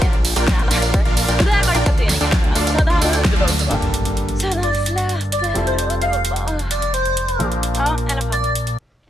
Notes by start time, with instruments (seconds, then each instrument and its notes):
0.02 analog synth bass A#1, supersaw synth D4 D5, kick, closed hi-hat, tambourine
0.13 closed hi-hat
0.25 open hi-hat, ride, tambourine
0.36 analog synth bass A#1, supersaw synth D4 F4 A#4 D5 G5, closed hi-hat, tambourine
0.48 kick, snare, closed hi-hat, tambourine
0.59 closed hi-hat
0.71 analog synth bass A#1, supersaw synth D4 F4 A#4 D5 F5, open hi-hat, ride, tambourine
0.82 closed hi-hat, tambourine
0.94 kick, closed hi-hat, tambourine
1.05 analog synth bass A#1, supersaw synth D4 F4 A#4 D5 F5, closed hi-hat
1.17 open hi-hat, ride, tambourine
1.28 analog synth bass A#1, supersaw synth D4 F4 A#4 D5 G5, closed hi-hat, tambourine
1.40 kick, snare, closed hi-hat, tambourine
1.52 analog synth bass A#1, supersaw synth D4 F4 A#4 D5 G5, closed hi-hat
1.63 open hi-hat, ride, tambourine
1.75 analog synth bass A#1, supersaw synth D4 F4 A#4 D5 G5, closed hi-hat, tambourine
1.86 analog synth bass D2, supersaw synth A4, kick, closed hi-hat, tambourine
1.98 closed hi-hat
2.09 snare, open hi-hat, ride, tambourine
2.21 analog synth bass D2, supersaw synth D4 F4 A4 D5 G5, closed hi-hat, tambourine
2.32 kick, snare, closed hi-hat, tambourine
2.44 closed hi-hat
2.55 analog synth bass D2, supersaw synth D4 F4 A4 D5 F5, open hi-hat, ride, tambourine
2.67 closed hi-hat, tambourine
2.79 kick, closed hi-hat, tambourine
2.90 analog synth bass D2, supersaw synth D4 F4 A4 D5 F5, closed hi-hat
3.02 analog synth bass D2, supersaw synth D4 F4 A4 D5 G5, open hi-hat, ride, tambourine
3.13 closed hi-hat, tambourine
3.25 kick, snare, closed hi-hat
3.36 analog synth bass D2, supersaw synth D4 F4 A4 D5 F5, closed hi-hat
3.48 open hi-hat, ride, tambourine
3.59 closed hi-hat, tambourine
3.70 analog synth bass G1, grand piano G2 G3 A#3 D4 A4, closed hi-hat, impact
3.82 closed hi-hat
3.94 closed hi-hat
4.05 closed hi-hat
4.17 closed hi-hat
4.29 closed hi-hat
4.40 closed hi-hat
4.52 closed hi-hat
4.63 digital synth lead D5, closed hi-hat
4.75 closed hi-hat
4.86 closed hi-hat
4.98 closed hi-hat
5.09 closed hi-hat
5.21 closed hi-hat
5.32 digital synth lead D5, closed hi-hat
5.44 closed hi-hat
5.54 analog synth bass F1, grand piano G3 C4 F4 A4, closed hi-hat
5.67 digital synth lead C5, closed hi-hat
5.78 digital synth lead C5, closed hi-hat
5.90 closed hi-hat
6.01 digital synth lead F5, closed hi-hat
6.13 closed hi-hat
6.25 closed hi-hat
6.36 closed hi-hat
6.48 closed hi-hat
6.59 closed hi-hat
6.71 digital synth lead D5, closed hi-hat
6.82 closed hi-hat
6.94 digital synth lead C5, closed hi-hat
7.05 closed hi-hat
7.17 closed hi-hat
7.28 closed hi-hat
7.39 analog synth bass A#1, grand piano A#2 F3 A#3 D4 A#4, closed hi-hat
7.52 closed hi-hat
7.63 closed hi-hat
7.75 closed hi-hat
7.86 closed hi-hat
7.98 closed hi-hat
8.09 closed hi-hat
8.21 closed hi-hat
8.32 digital synth lead D5, closed hi-hat
8.44 closed hi-hat
8.55 closed hi-hat
8.67 closed hi-hat